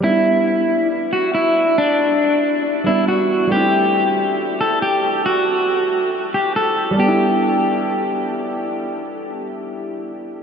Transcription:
<<
  \new Staff \with { instrumentName = "Clean electric guitar" } { \time 4/4 \key e \minor \tempo 4 = 138 e'2 r8 fis'8 e'4 | d'2 r8 e'8 fis'4 | g'2 r8 a'8 g'4 | fis'2 r8 g'8 a'4 |
g'2. r4 | r1 | }
  \new Staff \with { instrumentName = "Grand piano" } { \time 4/4 \key e \minor <g b d' e'>1~ | <g b d' e'>2~ <g b d' e'>8 <g b d' e'>4. | <g a c' e'>1~ | <g a c' e'>1 |
<g b d' e'>1~ | <g b d' e'>1 | }
>>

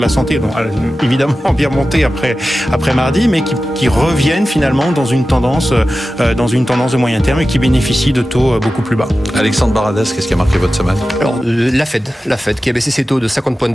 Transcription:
<<
  \new Staff \with { instrumentName = "Ambient pad" } { \time 4/4 \key ees \major \tempo 4 = 63 <bes' g'' ees'''>1~ | <bes' g'' ees'''>1 | <bes' g'' c'''>1 | }
  \new Staff \with { instrumentName = "Synth keys" } { \time 4/4 \key ees \major <g d' ees' bes'>4.~ <g d' ees' bes'>16 <g d' ees' bes'>4.~ <g d' ees' bes'>16 <g d' ees' bes'>8 | <g d' ees' bes'>4.~ <g d' ees' bes'>16 <g d' ees' bes'>4.~ <g d' ees' bes'>16 <g d' ees' bes'>8 | <aes c' g' bes'>4.~ <aes c' g' bes'>16 <aes c' g' bes'>4.~ <aes c' g' bes'>16 <aes c' g' bes'>8 | }
  \new Staff \with { instrumentName = "Fretless electric bass" } { \clef bass \time 4/4 \key ees \major ees,16 ees,16 r16 ees,16 r8 bes,,16 bes,,16 r8. ees,8. r8 | ees,16 ees,16 r16 ees,16 r8 bes,,16 bes,,16 r8 bes,,16 r4 bes,,16 | aes,,16 aes,,16 r16 aes,,16 r8 aes,16 aes,16 r8. aes,,8. r8 | }
  \new DrumStaff \with { instrumentName = "Drums" } \drummode { \time 4/4 <hh bd>16 hh16 hh16 hh16 <hc hh>16 hh16 <hh bd>16 hh16 <hc hh bd>16 hh16 hh16 hh16 <hc hh>16 hh16 hh16 hh16 | <hh bd>16 hh16 hh16 hh16 <hc hh>16 hh16 <hh bd>16 hh16 <hh bd>16 hh16 <hh bd>16 hh16 <hc hh>16 hh16 <hh bd>16 hh16 | <hh bd>16 hh16 hh16 hh16 <hc hh>16 hh16 <hh bd>16 hh16 <hc hh bd>16 hh16 hh16 hh16 <hc hh>16 hh16 hh16 hh16 | }
>>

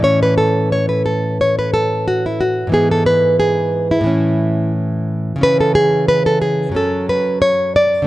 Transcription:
\new Staff \with { instrumentName = "Nylon-string guitar" } { \time 4/4 \key a \major \tempo 4 = 89 << { cis''16 b'16 a'8 cis''16 b'16 a'8 cis''16 b'16 a'8 fis'16 e'16 fis'8 | gis'16 a'16 b'8 gis'8. e'4~ e'16 r4 | \key cis \phrygian b'16 a'16 gis'8 b'16 a'16 gis'8 a'8 b'8 cis''8 d''8 | } \\ { <a, e cis'>1 | <gis, e b>2 <a, e cis'>2 | <cis e cis'>2 <fis, fis cis'>2 | } >> }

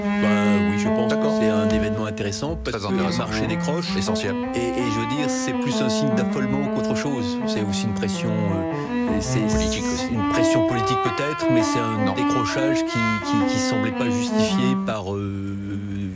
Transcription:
\new Staff \with { instrumentName = "Cello" } { \time 4/4 \key a \minor \tempo 4 = 82 gis4 a2 r8 g16 f16 | a,16 f8 g16 a16 b16 c'8 d'8 c'8 b16 a8 g16 | gis8 a8 b8 a16 g8. f8 e16 d16 b16 a16 | c16 a8 b16 c'16 d'16 e'8 g'8 f'8 e'16 d'8 c'16 |
d'8 e'8 f'8 d'16 c'8. b8 a16 g16 r8 | }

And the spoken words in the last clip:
Bah, oui, je pense que c'est un événement intéressant parce Très que le marché décroche. Essentiel. Et, et je veux dire, c'est plus un signe d'affolement qu'autre chose. C'est aussi une pression, euh, c'est Politique aussi. Une pression politique peut-être, mais c'est un Non. décrochage qui, qui qui semblait pas justifié par euh,